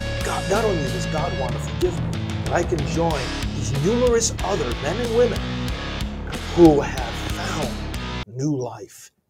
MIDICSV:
0, 0, Header, 1, 5, 480
1, 0, Start_track
1, 0, Tempo, 644468
1, 393, Time_signature, 4, 2, 24, 8
1, 6130, End_track
2, 0, Start_track
2, 0, Title_t, "Lead electric guitar"
2, 0, Program_c, 0, 29
2, 0, Note_on_c, 0, 73, 100
2, 125, Note_off_c, 0, 73, 0
2, 134, Note_on_c, 0, 73, 83
2, 372, Note_off_c, 0, 73, 0
2, 381, Note_on_c, 0, 73, 86
2, 1076, Note_off_c, 0, 73, 0
2, 6130, End_track
3, 0, Start_track
3, 0, Title_t, "Distorted electric guitar"
3, 0, Program_c, 1, 30
3, 0, Note_on_c, 1, 38, 83
3, 0, Note_on_c, 1, 45, 88
3, 130, Note_off_c, 1, 38, 0
3, 130, Note_off_c, 1, 45, 0
3, 150, Note_on_c, 1, 45, 97
3, 157, Note_on_c, 1, 52, 96
3, 160, Note_on_c, 1, 57, 96
3, 257, Note_off_c, 1, 45, 0
3, 260, Note_off_c, 1, 52, 0
3, 262, Note_off_c, 1, 57, 0
3, 279, Note_on_c, 1, 52, 84
3, 281, Note_on_c, 1, 45, 65
3, 396, Note_off_c, 1, 52, 0
3, 397, Note_off_c, 1, 45, 0
3, 409, Note_on_c, 1, 45, 82
3, 411, Note_on_c, 1, 52, 97
3, 617, Note_off_c, 1, 45, 0
3, 618, Note_off_c, 1, 52, 0
3, 641, Note_on_c, 1, 52, 88
3, 642, Note_on_c, 1, 45, 71
3, 756, Note_off_c, 1, 52, 0
3, 757, Note_off_c, 1, 45, 0
3, 767, Note_on_c, 1, 52, 101
3, 770, Note_on_c, 1, 45, 80
3, 875, Note_off_c, 1, 45, 0
3, 880, Note_off_c, 1, 52, 0
3, 884, Note_on_c, 1, 45, 86
3, 891, Note_on_c, 1, 52, 100
3, 1094, Note_off_c, 1, 45, 0
3, 1098, Note_off_c, 1, 52, 0
3, 1128, Note_on_c, 1, 52, 86
3, 1129, Note_on_c, 1, 45, 70
3, 1237, Note_off_c, 1, 52, 0
3, 1240, Note_off_c, 1, 45, 0
3, 1245, Note_on_c, 1, 52, 86
3, 1251, Note_on_c, 1, 45, 76
3, 1359, Note_off_c, 1, 52, 0
3, 1361, Note_off_c, 1, 45, 0
3, 1373, Note_on_c, 1, 45, 98
3, 1378, Note_on_c, 1, 52, 104
3, 1578, Note_off_c, 1, 45, 0
3, 1581, Note_off_c, 1, 52, 0
3, 1601, Note_on_c, 1, 52, 89
3, 1604, Note_on_c, 1, 45, 70
3, 1710, Note_off_c, 1, 45, 0
3, 1710, Note_off_c, 1, 52, 0
3, 1719, Note_on_c, 1, 45, 74
3, 1719, Note_on_c, 1, 52, 83
3, 1828, Note_off_c, 1, 45, 0
3, 1828, Note_off_c, 1, 52, 0
3, 1837, Note_on_c, 1, 45, 84
3, 1837, Note_on_c, 1, 52, 92
3, 2050, Note_off_c, 1, 45, 0
3, 2050, Note_off_c, 1, 52, 0
3, 2079, Note_on_c, 1, 52, 81
3, 2086, Note_on_c, 1, 45, 73
3, 2195, Note_off_c, 1, 52, 0
3, 2199, Note_off_c, 1, 45, 0
3, 2203, Note_on_c, 1, 52, 86
3, 2209, Note_on_c, 1, 45, 75
3, 2317, Note_off_c, 1, 52, 0
3, 2319, Note_off_c, 1, 45, 0
3, 2322, Note_on_c, 1, 37, 98
3, 2328, Note_on_c, 1, 44, 104
3, 2330, Note_on_c, 1, 49, 113
3, 2548, Note_off_c, 1, 44, 0
3, 2550, Note_off_c, 1, 37, 0
3, 2554, Note_off_c, 1, 49, 0
3, 2557, Note_on_c, 1, 44, 75
3, 2559, Note_on_c, 1, 37, 66
3, 2746, Note_off_c, 1, 44, 0
3, 2748, Note_off_c, 1, 37, 0
3, 2791, Note_on_c, 1, 47, 100
3, 2793, Note_on_c, 1, 54, 100
3, 2796, Note_on_c, 1, 59, 114
3, 3024, Note_off_c, 1, 47, 0
3, 3025, Note_off_c, 1, 54, 0
3, 3027, Note_off_c, 1, 59, 0
3, 3036, Note_on_c, 1, 37, 67
3, 3039, Note_on_c, 1, 44, 77
3, 3226, Note_off_c, 1, 37, 0
3, 3228, Note_off_c, 1, 44, 0
3, 3269, Note_on_c, 1, 40, 107
3, 3271, Note_on_c, 1, 47, 106
3, 3275, Note_on_c, 1, 52, 107
3, 3503, Note_off_c, 1, 40, 0
3, 3504, Note_off_c, 1, 47, 0
3, 3505, Note_off_c, 1, 52, 0
3, 3513, Note_on_c, 1, 45, 87
3, 3514, Note_on_c, 1, 52, 103
3, 3521, Note_on_c, 1, 57, 103
3, 3986, Note_off_c, 1, 45, 0
3, 3986, Note_off_c, 1, 52, 0
3, 3990, Note_off_c, 1, 57, 0
3, 3996, Note_on_c, 1, 47, 103
3, 3998, Note_on_c, 1, 54, 100
3, 4005, Note_on_c, 1, 59, 93
3, 4227, Note_off_c, 1, 47, 0
3, 4229, Note_off_c, 1, 54, 0
3, 4231, Note_on_c, 1, 37, 103
3, 4232, Note_off_c, 1, 59, 0
3, 4237, Note_on_c, 1, 44, 109
3, 4238, Note_on_c, 1, 49, 116
3, 4465, Note_off_c, 1, 37, 0
3, 4468, Note_off_c, 1, 44, 0
3, 4468, Note_off_c, 1, 49, 0
3, 4481, Note_on_c, 1, 37, 66
3, 4484, Note_on_c, 1, 44, 69
3, 4669, Note_off_c, 1, 37, 0
3, 4671, Note_off_c, 1, 44, 0
3, 4714, Note_on_c, 1, 40, 104
3, 4717, Note_on_c, 1, 47, 101
3, 4721, Note_on_c, 1, 52, 117
3, 4947, Note_off_c, 1, 40, 0
3, 4948, Note_off_c, 1, 47, 0
3, 4950, Note_off_c, 1, 52, 0
3, 4956, Note_on_c, 1, 37, 70
3, 4962, Note_on_c, 1, 44, 72
3, 5147, Note_off_c, 1, 37, 0
3, 5150, Note_off_c, 1, 44, 0
3, 5195, Note_on_c, 1, 37, 102
3, 5201, Note_on_c, 1, 44, 103
3, 5204, Note_on_c, 1, 49, 120
3, 5424, Note_off_c, 1, 44, 0
3, 5427, Note_off_c, 1, 37, 0
3, 5432, Note_off_c, 1, 49, 0
3, 5433, Note_on_c, 1, 44, 95
3, 5436, Note_on_c, 1, 51, 105
3, 5441, Note_on_c, 1, 56, 108
3, 5667, Note_off_c, 1, 44, 0
3, 5668, Note_off_c, 1, 51, 0
3, 5671, Note_off_c, 1, 56, 0
3, 5675, Note_on_c, 1, 37, 66
3, 5683, Note_on_c, 1, 44, 72
3, 5867, Note_off_c, 1, 37, 0
3, 5871, Note_off_c, 1, 44, 0
3, 5912, Note_on_c, 1, 47, 94
3, 5917, Note_on_c, 1, 54, 101
3, 5919, Note_on_c, 1, 59, 103
3, 6130, Note_off_c, 1, 47, 0
3, 6130, Note_off_c, 1, 54, 0
3, 6130, Note_off_c, 1, 59, 0
3, 6130, End_track
4, 0, Start_track
4, 0, Title_t, "Fingered electric bass"
4, 0, Program_c, 2, 33
4, 0, Note_on_c, 2, 26, 95
4, 113, Note_off_c, 2, 26, 0
4, 158, Note_on_c, 2, 33, 98
4, 355, Note_off_c, 2, 33, 0
4, 387, Note_on_c, 2, 33, 100
4, 589, Note_off_c, 2, 33, 0
4, 629, Note_on_c, 2, 33, 95
4, 830, Note_off_c, 2, 33, 0
4, 873, Note_on_c, 2, 28, 101
4, 1073, Note_off_c, 2, 28, 0
4, 1111, Note_on_c, 2, 38, 91
4, 1311, Note_off_c, 2, 38, 0
4, 1354, Note_on_c, 2, 28, 99
4, 1553, Note_off_c, 2, 28, 0
4, 1584, Note_on_c, 2, 45, 90
4, 1787, Note_off_c, 2, 45, 0
4, 1826, Note_on_c, 2, 35, 92
4, 2228, Note_off_c, 2, 35, 0
4, 2313, Note_on_c, 2, 25, 94
4, 2536, Note_off_c, 2, 25, 0
4, 2552, Note_on_c, 2, 25, 81
4, 2775, Note_off_c, 2, 25, 0
4, 2786, Note_on_c, 2, 35, 98
4, 3012, Note_off_c, 2, 35, 0
4, 3028, Note_on_c, 2, 25, 79
4, 3253, Note_off_c, 2, 25, 0
4, 3274, Note_on_c, 2, 28, 99
4, 3496, Note_off_c, 2, 28, 0
4, 3508, Note_on_c, 2, 33, 90
4, 3961, Note_off_c, 2, 33, 0
4, 3992, Note_on_c, 2, 35, 101
4, 4216, Note_off_c, 2, 35, 0
4, 4234, Note_on_c, 2, 25, 94
4, 4457, Note_off_c, 2, 25, 0
4, 4476, Note_on_c, 2, 25, 83
4, 4698, Note_off_c, 2, 25, 0
4, 4718, Note_on_c, 2, 28, 94
4, 4939, Note_off_c, 2, 28, 0
4, 4956, Note_on_c, 2, 25, 80
4, 5178, Note_off_c, 2, 25, 0
4, 5197, Note_on_c, 2, 25, 104
4, 5419, Note_off_c, 2, 25, 0
4, 5433, Note_on_c, 2, 32, 94
4, 5657, Note_off_c, 2, 32, 0
4, 5673, Note_on_c, 2, 25, 83
4, 5897, Note_off_c, 2, 25, 0
4, 5917, Note_on_c, 2, 35, 95
4, 6130, Note_off_c, 2, 35, 0
4, 6130, End_track
5, 0, Start_track
5, 0, Title_t, "Drums"
5, 156, Note_on_c, 9, 36, 106
5, 159, Note_on_c, 9, 49, 115
5, 231, Note_off_c, 9, 36, 0
5, 233, Note_off_c, 9, 49, 0
5, 405, Note_on_c, 9, 38, 68
5, 480, Note_off_c, 9, 38, 0
5, 647, Note_on_c, 9, 38, 77
5, 721, Note_off_c, 9, 38, 0
5, 877, Note_on_c, 9, 48, 79
5, 952, Note_off_c, 9, 48, 0
5, 1108, Note_on_c, 9, 48, 85
5, 1183, Note_off_c, 9, 48, 0
5, 1348, Note_on_c, 9, 47, 92
5, 1353, Note_on_c, 9, 36, 122
5, 1422, Note_off_c, 9, 47, 0
5, 1427, Note_off_c, 9, 36, 0
5, 1470, Note_on_c, 9, 47, 81
5, 1544, Note_off_c, 9, 47, 0
5, 1589, Note_on_c, 9, 45, 93
5, 1664, Note_off_c, 9, 45, 0
5, 1711, Note_on_c, 9, 45, 90
5, 1785, Note_off_c, 9, 45, 0
5, 1835, Note_on_c, 9, 45, 108
5, 1909, Note_off_c, 9, 45, 0
5, 1958, Note_on_c, 9, 43, 95
5, 2033, Note_off_c, 9, 43, 0
5, 2074, Note_on_c, 9, 43, 110
5, 2149, Note_off_c, 9, 43, 0
5, 2193, Note_on_c, 9, 43, 99
5, 2267, Note_off_c, 9, 43, 0
5, 2313, Note_on_c, 9, 36, 111
5, 2315, Note_on_c, 9, 52, 70
5, 2315, Note_on_c, 9, 57, 122
5, 2387, Note_off_c, 9, 36, 0
5, 2390, Note_off_c, 9, 52, 0
5, 2390, Note_off_c, 9, 57, 0
5, 2552, Note_on_c, 9, 36, 91
5, 2627, Note_off_c, 9, 36, 0
5, 2791, Note_on_c, 9, 52, 65
5, 2800, Note_on_c, 9, 38, 106
5, 2866, Note_off_c, 9, 52, 0
5, 2875, Note_off_c, 9, 38, 0
5, 3031, Note_on_c, 9, 36, 95
5, 3106, Note_off_c, 9, 36, 0
5, 3273, Note_on_c, 9, 36, 104
5, 3276, Note_on_c, 9, 52, 64
5, 3347, Note_off_c, 9, 36, 0
5, 3350, Note_off_c, 9, 52, 0
5, 3512, Note_on_c, 9, 36, 108
5, 3587, Note_off_c, 9, 36, 0
5, 3752, Note_on_c, 9, 52, 64
5, 3761, Note_on_c, 9, 38, 115
5, 3826, Note_off_c, 9, 52, 0
5, 3835, Note_off_c, 9, 38, 0
5, 3993, Note_on_c, 9, 36, 110
5, 4068, Note_off_c, 9, 36, 0
5, 4233, Note_on_c, 9, 36, 113
5, 4235, Note_on_c, 9, 52, 64
5, 4308, Note_off_c, 9, 36, 0
5, 4309, Note_off_c, 9, 52, 0
5, 4475, Note_on_c, 9, 36, 91
5, 4549, Note_off_c, 9, 36, 0
5, 4719, Note_on_c, 9, 52, 63
5, 4728, Note_on_c, 9, 38, 117
5, 4794, Note_off_c, 9, 52, 0
5, 4802, Note_off_c, 9, 38, 0
5, 4955, Note_on_c, 9, 36, 95
5, 5029, Note_off_c, 9, 36, 0
5, 5196, Note_on_c, 9, 36, 113
5, 5199, Note_on_c, 9, 52, 66
5, 5271, Note_off_c, 9, 36, 0
5, 5273, Note_off_c, 9, 52, 0
5, 5435, Note_on_c, 9, 36, 111
5, 5510, Note_off_c, 9, 36, 0
5, 5673, Note_on_c, 9, 52, 70
5, 5682, Note_on_c, 9, 38, 109
5, 5748, Note_off_c, 9, 52, 0
5, 5757, Note_off_c, 9, 38, 0
5, 5916, Note_on_c, 9, 36, 112
5, 5990, Note_off_c, 9, 36, 0
5, 6130, End_track
0, 0, End_of_file